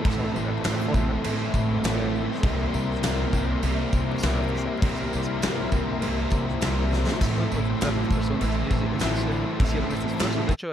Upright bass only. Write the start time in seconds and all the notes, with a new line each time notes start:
0.05 A1
0.36 A1
0.65 A1
0.94 A1
1.24 A1
1.54 A1
1.83 A1
2.44 C2
2.73 C2
3.03 C2
3.33 C2
3.63 C2
3.93 C2
4.23 C2
4.82 C2
5.14 C2
5.44 C2
5.72 C2
6.04 C2
6.32 C2
6.62 C2
7.22 A1
7.52 A1
7.82 A1
8.11 A1
8.41 A1
8.71 A1
9.00 A1
9.60 A1
9.89 A1
10.19 A1
10.49 A1